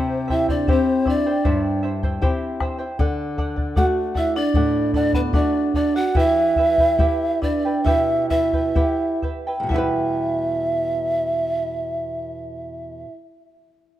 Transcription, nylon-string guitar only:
0, 0, Header, 1, 2, 480
1, 0, Start_track
1, 0, Key_signature, 1, "minor"
1, 0, Tempo, 771208
1, 1865, Time_signature, 4, 2, 24, 8
1, 2831, Tempo, 815217
1, 4271, Tempo, 881057
1, 5231, Tempo, 956938
1, 7858, End_track
2, 0, Start_track
2, 0, Title_t, "Nylon-string guitar"
2, 0, Program_c, 0, 24
2, 0, Note_on_c, 0, 48, 69
2, 411, Note_off_c, 0, 48, 0
2, 424, Note_on_c, 0, 60, 50
2, 427, Note_on_c, 0, 64, 44
2, 428, Note_on_c, 0, 67, 53
2, 809, Note_off_c, 0, 60, 0
2, 811, Note_off_c, 0, 64, 0
2, 811, Note_off_c, 0, 67, 0
2, 903, Note_on_c, 0, 43, 60
2, 1370, Note_off_c, 0, 43, 0
2, 1379, Note_on_c, 0, 60, 47
2, 1379, Note_on_c, 0, 64, 41
2, 1383, Note_on_c, 0, 67, 53
2, 1765, Note_off_c, 0, 60, 0
2, 1765, Note_off_c, 0, 64, 0
2, 1767, Note_off_c, 0, 67, 0
2, 1862, Note_on_c, 0, 50, 68
2, 2329, Note_off_c, 0, 50, 0
2, 2345, Note_on_c, 0, 57, 50
2, 2348, Note_on_c, 0, 62, 48
2, 2349, Note_on_c, 0, 66, 52
2, 2735, Note_off_c, 0, 57, 0
2, 2736, Note_off_c, 0, 62, 0
2, 2736, Note_off_c, 0, 66, 0
2, 2832, Note_on_c, 0, 45, 62
2, 3286, Note_off_c, 0, 45, 0
2, 3291, Note_on_c, 0, 57, 48
2, 3295, Note_on_c, 0, 62, 45
2, 3299, Note_on_c, 0, 66, 53
2, 3678, Note_off_c, 0, 57, 0
2, 3680, Note_off_c, 0, 62, 0
2, 3681, Note_off_c, 0, 66, 0
2, 3773, Note_on_c, 0, 52, 65
2, 4253, Note_off_c, 0, 52, 0
2, 4264, Note_on_c, 0, 59, 46
2, 4267, Note_on_c, 0, 64, 44
2, 4270, Note_on_c, 0, 67, 56
2, 4644, Note_off_c, 0, 59, 0
2, 4646, Note_off_c, 0, 64, 0
2, 4647, Note_off_c, 0, 67, 0
2, 4734, Note_on_c, 0, 47, 61
2, 5213, Note_off_c, 0, 47, 0
2, 5228, Note_on_c, 0, 59, 44
2, 5230, Note_on_c, 0, 64, 44
2, 5233, Note_on_c, 0, 67, 53
2, 5607, Note_off_c, 0, 59, 0
2, 5607, Note_off_c, 0, 64, 0
2, 5609, Note_off_c, 0, 67, 0
2, 5653, Note_on_c, 0, 40, 53
2, 5671, Note_on_c, 0, 47, 49
2, 5689, Note_on_c, 0, 55, 49
2, 5707, Note_on_c, 0, 59, 48
2, 5725, Note_on_c, 0, 64, 50
2, 5743, Note_off_c, 0, 64, 0
2, 5745, Note_on_c, 0, 71, 59
2, 7380, Note_off_c, 0, 40, 0
2, 7397, Note_off_c, 0, 47, 0
2, 7415, Note_off_c, 0, 55, 0
2, 7433, Note_off_c, 0, 59, 0
2, 7471, Note_off_c, 0, 71, 0
2, 7858, End_track
0, 0, End_of_file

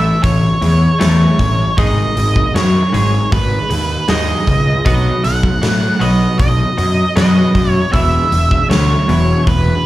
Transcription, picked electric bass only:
0, 0, Header, 1, 2, 480
1, 0, Start_track
1, 0, Tempo, 769527
1, 1109, Time_signature, 4, 2, 24, 8
1, 6148, End_track
2, 0, Start_track
2, 0, Title_t, "Picked electric bass"
2, 0, Program_c, 0, 34
2, 0, Note_on_c, 0, 33, 71
2, 65, Note_off_c, 0, 33, 0
2, 148, Note_on_c, 0, 33, 77
2, 301, Note_off_c, 0, 33, 0
2, 387, Note_on_c, 0, 40, 81
2, 540, Note_off_c, 0, 40, 0
2, 632, Note_on_c, 0, 40, 78
2, 784, Note_off_c, 0, 40, 0
2, 869, Note_on_c, 0, 33, 78
2, 1021, Note_off_c, 0, 33, 0
2, 1109, Note_on_c, 0, 32, 80
2, 1262, Note_off_c, 0, 32, 0
2, 1352, Note_on_c, 0, 32, 83
2, 1503, Note_off_c, 0, 32, 0
2, 1591, Note_on_c, 0, 42, 81
2, 1743, Note_off_c, 0, 42, 0
2, 1834, Note_on_c, 0, 32, 75
2, 1985, Note_off_c, 0, 32, 0
2, 2073, Note_on_c, 0, 32, 84
2, 2224, Note_off_c, 0, 32, 0
2, 2315, Note_on_c, 0, 39, 77
2, 2465, Note_off_c, 0, 39, 0
2, 2552, Note_on_c, 0, 39, 81
2, 2703, Note_off_c, 0, 39, 0
2, 2791, Note_on_c, 0, 37, 79
2, 2943, Note_off_c, 0, 37, 0
2, 3030, Note_on_c, 0, 35, 82
2, 3182, Note_off_c, 0, 35, 0
2, 3273, Note_on_c, 0, 35, 73
2, 3424, Note_off_c, 0, 35, 0
2, 3508, Note_on_c, 0, 45, 90
2, 3661, Note_off_c, 0, 45, 0
2, 3753, Note_on_c, 0, 35, 71
2, 3904, Note_off_c, 0, 35, 0
2, 3989, Note_on_c, 0, 35, 83
2, 4141, Note_off_c, 0, 35, 0
2, 4231, Note_on_c, 0, 42, 75
2, 4383, Note_off_c, 0, 42, 0
2, 4469, Note_on_c, 0, 42, 76
2, 4621, Note_off_c, 0, 42, 0
2, 4709, Note_on_c, 0, 42, 74
2, 4861, Note_off_c, 0, 42, 0
2, 4951, Note_on_c, 0, 28, 81
2, 5103, Note_off_c, 0, 28, 0
2, 5189, Note_on_c, 0, 28, 81
2, 5341, Note_off_c, 0, 28, 0
2, 5430, Note_on_c, 0, 38, 87
2, 5582, Note_off_c, 0, 38, 0
2, 5671, Note_on_c, 0, 28, 78
2, 5822, Note_off_c, 0, 28, 0
2, 5907, Note_on_c, 0, 28, 83
2, 6060, Note_off_c, 0, 28, 0
2, 6148, End_track
0, 0, End_of_file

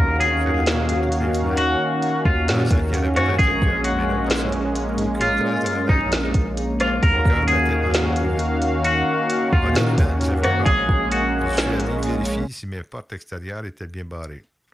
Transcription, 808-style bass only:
0, 0, Header, 1, 2, 480
1, 0, Start_track
1, 0, Tempo, 454545
1, 1660, Time_signature, 4, 2, 24, 8
1, 13180, End_track
2, 0, Start_track
2, 0, Title_t, "808-style bass"
2, 0, Program_c, 0, 38
2, 0, Note_on_c, 0, 39, 105
2, 1858, Note_off_c, 0, 39, 0
2, 2380, Note_on_c, 0, 39, 110
2, 2619, Note_on_c, 0, 46, 102
2, 2635, Note_off_c, 0, 39, 0
2, 2848, Note_off_c, 0, 46, 0
2, 2859, Note_on_c, 0, 39, 109
2, 3340, Note_on_c, 0, 42, 104
2, 3356, Note_off_c, 0, 39, 0
2, 3568, Note_off_c, 0, 42, 0
2, 3580, Note_on_c, 0, 34, 114
2, 3811, Note_off_c, 0, 34, 0
2, 3819, Note_on_c, 0, 34, 109
2, 5698, Note_off_c, 0, 34, 0
2, 6220, Note_on_c, 0, 34, 107
2, 6681, Note_off_c, 0, 34, 0
2, 6700, Note_on_c, 0, 34, 108
2, 7391, Note_off_c, 0, 34, 0
2, 7422, Note_on_c, 0, 39, 109
2, 7651, Note_off_c, 0, 39, 0
2, 7661, Note_on_c, 0, 39, 107
2, 9538, Note_off_c, 0, 39, 0
2, 10059, Note_on_c, 0, 39, 107
2, 10300, Note_on_c, 0, 46, 104
2, 10316, Note_off_c, 0, 39, 0
2, 10528, Note_off_c, 0, 46, 0
2, 10539, Note_on_c, 0, 39, 113
2, 11019, Note_on_c, 0, 42, 101
2, 11035, Note_off_c, 0, 39, 0
2, 11248, Note_off_c, 0, 42, 0
2, 11260, Note_on_c, 0, 34, 113
2, 11490, Note_off_c, 0, 34, 0
2, 11499, Note_on_c, 0, 34, 110
2, 13180, Note_off_c, 0, 34, 0
2, 13180, End_track
0, 0, End_of_file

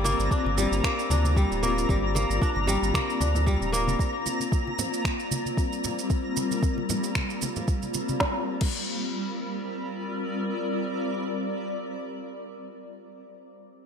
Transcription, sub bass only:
0, 0, Header, 1, 2, 480
1, 0, Start_track
1, 0, Tempo, 526316
1, 1721, Time_signature, 4, 2, 24, 8
1, 12633, End_track
2, 0, Start_track
2, 0, Title_t, "Sub bass"
2, 0, Program_c, 0, 38
2, 0, Note_on_c, 0, 31, 90
2, 140, Note_off_c, 0, 31, 0
2, 175, Note_on_c, 0, 31, 91
2, 264, Note_off_c, 0, 31, 0
2, 413, Note_on_c, 0, 31, 91
2, 609, Note_off_c, 0, 31, 0
2, 652, Note_on_c, 0, 31, 86
2, 742, Note_off_c, 0, 31, 0
2, 1003, Note_on_c, 0, 38, 81
2, 1339, Note_off_c, 0, 38, 0
2, 1378, Note_on_c, 0, 26, 90
2, 1694, Note_off_c, 0, 26, 0
2, 1724, Note_on_c, 0, 31, 91
2, 2060, Note_off_c, 0, 31, 0
2, 2096, Note_on_c, 0, 31, 89
2, 2184, Note_off_c, 0, 31, 0
2, 2336, Note_on_c, 0, 31, 90
2, 2531, Note_off_c, 0, 31, 0
2, 2574, Note_on_c, 0, 31, 90
2, 2663, Note_off_c, 0, 31, 0
2, 2924, Note_on_c, 0, 38, 77
2, 3260, Note_off_c, 0, 38, 0
2, 3293, Note_on_c, 0, 26, 90
2, 3612, Note_off_c, 0, 26, 0
2, 12633, End_track
0, 0, End_of_file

